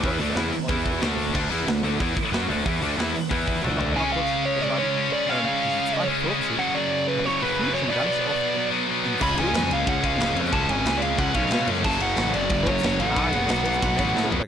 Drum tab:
CC |--------|x-------|--------|--------|
RD |--------|--------|--------|--------|
HH |oooooooo|-ooooooo|oooooo--|--------|
SD |--o---o-|--o---o-|--o-----|--------|
T1 |--------|--------|------o-|--------|
FT |--------|--------|-------o|--------|
BD |o---oo--|o---oo--|o---oo--|--------|

CC |--------|--------|--------|x-------|
RD |--------|--------|--------|-xxxxxxx|
HH |--------|--------|--------|--------|
SD |--------|--------|--------|--o---o-|
T1 |--------|--------|--------|--------|
FT |--------|--------|--------|--------|
BD |--------|--------|--------|o---oo--|

CC |--------|x-------|--------|
RD |xxxxxxxx|-xxxxxxx|xxxxxx--|
HH |--------|--------|--------|
SD |--o---o-|--o---o-|--o---o-|
T1 |--------|--------|--------|
FT |--------|--------|-------o|
BD |o---oo--|o---oo--|o---oo--|